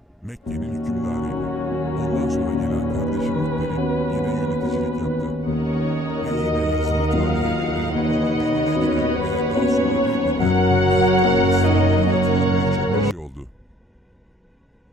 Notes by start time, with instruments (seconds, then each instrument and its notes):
0.45 grand piano D#2, cello section D#2, harp D#3, viola section C#4 F#4
0.74 harp D#4
0.87 grand piano A#2
1.02 harp A#3
1.29 harp F#3, grand piano A#3 C#4 F#4
1.58 harp C#5
1.71 grand piano A#3
1.86 harp A#4
2.12 grand piano A#3 C#4 F#4, harp C#4
2.41 harp A#3
2.53 grand piano A#2
2.68 harp D#4
2.95 grand piano D#2, harp D#3, viola section B4
3.23 harp D#4
3.36 grand piano D#3
3.50 harp B3
3.77 grand piano B3 C#4 F#4
4.05 harp C#5
4.19 grand piano B3
4.33 harp B4
4.61 grand piano B3 C#4 F#4
4.89 harp B3
5.03 grand piano D#3
5.17 harp D#4
5.46 cello section D#2, grand piano D#2, double bass section D#2, harp D#3, french horn C#4, viola section A#4 D#5, violin section C#5 F#5
5.75 harp D#4
6.03 harp A#3
6.31 grand piano A#3 D#4 F#4, french horn D#4, violin section D#5
6.58 harp D#5
6.86 harp A#4
7.12 grand piano F#3 A#3 D#4, french horn F4, harp D#5, violin section F5
7.67 harp D#4
7.95 grand piano D#2, harp D#3, french horn D#4, viola section B4 C#5, violin section D#5
8.21 harp D#4
8.48 harp B3
8.75 grand piano B3 C#4 F#4, harp F#4
9.02 harp C#5
9.16 french horn B3, violin section B4
9.29 harp B4
9.56 grand piano B3 C#4 F#4, french horn C#4, harp C#5, violin section C#5
9.84 harp F#3
10.13 harp D#4
10.40 double bass section F#1, grand piano F#2, harp F#2, cello section F#2, french horn F#4, viola section A#4 C#5, violin section F#5
10.69 harp C#3
10.97 harp A#3
11.24 grand piano A#3 C#4 F#4, harp C#4
11.53 harp C#5
11.65 french horn D#4, violin section D#5
11.79 harp A#4
12.06 grand piano A#3 C#4 F#4, french horn C#4, viola section A#4 C#5, harp C#5, violin section C#5 F#5
12.64 harp C#3
12.92 double bass section G#1, cello section G#2, grand piano G#2, harp G#2, french horn C#4, viola section G#4 B4, violin section C#5 F#5